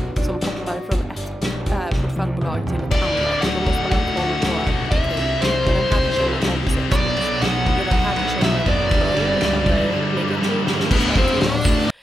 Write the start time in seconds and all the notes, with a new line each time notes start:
Already playing: B2 B3 D4 F#4 B4
0.16 B1 D4, kick, closed hi-hat
0.41 A1 B3, snare, closed hi-hat
0.55 snare
0.66 F#4, closed hi-hat
0.91 G1 G2, kick, closed hi-hat
1.16 G1 G3, closed hi-hat
1.41 B1 B3, snare, closed hi-hat
1.66 G4, kick, closed hi-hat
1.92 C2 C3, kick, snare
2.16 C2 E4, high tom
2.41 E2 C4, mid tom
2.54 mid tom
2.66 C2 G4, floor tom
2.79 floor tom
2.91 D1 D2 A2 D3 D5, kick, crash
3.16 D1 D2 A2 D3, ride
3.41 D1 D2 A2 D3 F#4 F#5, snare, ride
3.66 D2 A2 D3, kick, ride
3.91 D1 D2 A2 D3 A3 F#5, kick, ride
4.16 D2 A2 D3 F#4, ride
4.42 D1 D2 A2 D3 A3, snare, ride
4.66 B1 D2 A2 D3, kick, ride
4.91 C2 C3 G3 C4 E5, kick, ride
5.16 C2 C3 G3 C4 E4, ride
5.41 C2 C3 G3 C4 C5, snare, ride
5.66 C3 G3 C4 E4, kick, ride
5.91 C2 C3 G3 C4 G4, kick, ride
6.16 C2 C3 G3 C4 C5, ride
6.41 C2 C3 G3 C4 G4, snare, ride
6.66 C2 C3 G3 C4, kick, ride
6.91 B1 B2 F#3 B3 D5, kick, ride
7.16 B1 B2 F#3 B3, ride
7.41 B1 B2 F#3 B3 F#5, snare, ride
7.66 B2 F#3 B3, kick, ride
7.91 B1 B2 F#3 B3 F#5, kick, ride
8.15 B1 B2 F#3 B3, ride
8.41 B1 B2 F#3 B3 E5, snare, ride
8.66 F#1 B2 F#3 B3 D5, kick, ride
8.91 G1 G2 D3 G3, kick, ride
9.16 G1 G2 D3 G3, ride
9.41 C#2 G2 D3 G3, snare, ride
9.66 G2 D3 G3, kick, ride
9.91 G2 D3 G3
10.16 G2 D3 G3
10.41 G2 D3 G3, snare
10.66 G2 D3 G3, snare
10.80 snare
10.90 D1 D2 A2 D3 B3 D4 F#4 A4 B4, kick, crash
11.15 F1 F2 C3 F3 C4 C5, kick, open hi-hat
11.40 D1 D2 A2 D4 D5, snare, open hi-hat
11.65 A1 A2 E3 A3, kick, open hi-hat